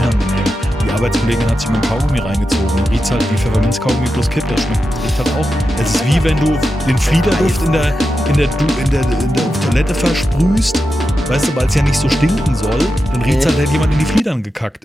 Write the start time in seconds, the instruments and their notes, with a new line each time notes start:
Already playing: detuned saw bass D2, analog synth pad G3 A#3 D4 A#4
0.03 snare
0.12 kick, closed hi-hat
0.20 snare
0.29 detuned saw bass G1, closed hi-hat, cabasa
0.37 snare
0.46 snare, closed hi-hat
0.63 detuned saw bass G1, kick, closed hi-hat, cabasa
0.72 kick, cabasa
0.80 kick, closed hi-hat
0.89 snare
0.97 detuned saw bass G1, closed hi-hat, cabasa
1.15 snare, closed hi-hat
1.32 snare, open hi-hat, cabasa
1.40 snare
1.49 detuned saw bass G1, kick, closed hi-hat
1.66 closed hi-hat, cabasa
1.75 snare
1.83 snare, closed hi-hat
2.00 kick, closed hi-hat, cabasa
2.09 kick, cabasa
2.17 closed hi-hat
2.35 kick, closed hi-hat, cabasa
2.52 detuned saw bass D2, snare, closed hi-hat
2.69 open hi-hat, cabasa
2.77 snare
2.86 kick, closed hi-hat
2.95 snare
3.03 detuned saw bass G1, closed hi-hat, cabasa
3.12 snare
3.20 detuned saw bass G2, snare, closed hi-hat
3.37 kick, closed hi-hat, cabasa
3.46 kick, cabasa
3.55 kick, closed hi-hat
3.63 snare
3.72 closed hi-hat, cabasa
3.89 detuned saw bass D2, snare, closed hi-hat
4.06 snare, open hi-hat, cabasa
4.15 snare
4.23 detuned saw bass G1, analog synth pad F#4, kick, closed hi-hat
4.40 closed hi-hat, cabasa
4.49 snare
4.57 snare, closed hi-hat
4.75 kick, closed hi-hat, cabasa
4.83 kick, cabasa
4.92 closed hi-hat
5.09 kick, closed hi-hat, cabasa
5.26 detuned saw bass D2, snare, closed hi-hat
5.43 open hi-hat, cabasa
5.52 snare
5.60 kick, closed hi-hat
5.69 snare
5.77 detuned saw bass G1, closed hi-hat, cabasa
5.86 snare
5.95 snare, closed hi-hat
6.12 detuned saw bass G1, kick, closed hi-hat, cabasa
6.20 kick, cabasa
6.29 kick, closed hi-hat
6.37 snare
6.46 detuned saw bass G1, closed hi-hat, cabasa
6.63 snare, closed hi-hat
6.80 snare, open hi-hat, cabasa
6.89 snare
6.97 detuned saw bass G1, kick, closed hi-hat
7.15 closed hi-hat, cabasa
7.23 snare
7.32 snare, closed hi-hat
7.49 kick, closed hi-hat, cabasa
7.57 detuned saw bass F#1, kick, cabasa
7.66 closed hi-hat
7.83 kick, closed hi-hat, cabasa
8.00 detuned saw bass D2, snare, closed hi-hat
8.17 open hi-hat, cabasa
8.26 snare
8.35 kick, closed hi-hat
8.43 snare
8.52 detuned saw bass G1, closed hi-hat, cabasa
8.60 snare
8.69 detuned saw bass G1, snare, closed hi-hat
8.86 kick, closed hi-hat, cabasa
8.95 kick, cabasa
9.03 kick, closed hi-hat, swell
9.12 snare
9.20 kick, closed hi-hat, high tom, cabasa
9.29 cabasa
9.37 snare, closed hi-hat, mid tom
9.46 mid tom
9.54 detuned saw bass G2, snare, open hi-hat, cabasa
9.63 snare, mid tom
9.72 detuned saw bass G1, analog synth pad A4, kick, closed hi-hat
9.89 closed hi-hat, cabasa
9.97 snare
10.06 snare, closed hi-hat
10.23 kick, closed hi-hat, cabasa
10.32 detuned saw bass F#1, kick, cabasa
10.40 closed hi-hat
10.57 kick, closed hi-hat, cabasa
10.75 detuned saw bass D2, snare, closed hi-hat
10.92 open hi-hat, cabasa
11.00 snare
11.09 kick, closed hi-hat
11.17 snare
11.26 detuned saw bass G1, closed hi-hat, cabasa
11.35 snare
11.43 snare, closed hi-hat
11.60 detuned saw bass G1, kick, closed hi-hat, cabasa
11.69 kick, cabasa
11.77 kick, closed hi-hat
11.86 snare
11.95 detuned saw bass G1, closed hi-hat, cabasa
12.12 snare, closed hi-hat
12.29 snare, open hi-hat, cabasa
12.37 snare
12.46 detuned saw bass G1, kick, closed hi-hat
12.63 closed hi-hat, cabasa
12.72 snare
12.80 snare, closed hi-hat
12.97 kick, closed hi-hat, cabasa
13.06 detuned saw bass F#1, kick, cabasa
13.15 closed hi-hat
13.32 kick, closed hi-hat, cabasa
13.49 detuned saw bass D2, snare, closed hi-hat
13.66 open hi-hat, cabasa
13.75 snare
13.83 kick, closed hi-hat
13.92 snare
14.00 detuned saw bass G1, closed hi-hat, cabasa
14.09 snare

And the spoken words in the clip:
unangenehm. Die Arbeitskollegin hat sich mal ein Kaugummi reingezogen. Dann riecht's halt wie Pfefferminzkaugummi plus Kippe. Schmeckt, riecht halt auch. Es ist wie wenn du den Fliederduft in der, in der, Du- in der, in der auf Toilette versprühst. Weißt du, weil es ja nicht so stinken soll, dann riecht's Nee. halt, hätte jemand in die Fliedern gekackt.